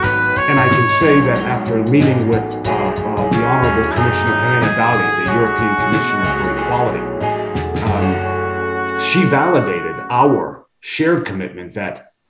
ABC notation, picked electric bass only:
X:1
M:4/4
L:1/16
Q:"Swing 16ths" 1/4=92
K:F#dor
V:1 name="Picked electric bass" clef=bass
G,,,2 z G,,, G,,,2 B,,,4 A,,,2 G,,,2 A,,,2 | B,,,2 z B,,,3 D,,2 F,,,2 G,,,2 A,,,2 A,,,2 | B,,,2 z B,,, B,,2 C,,4 B,,,2 A,,,2 E,,,2 | F,,,16 |]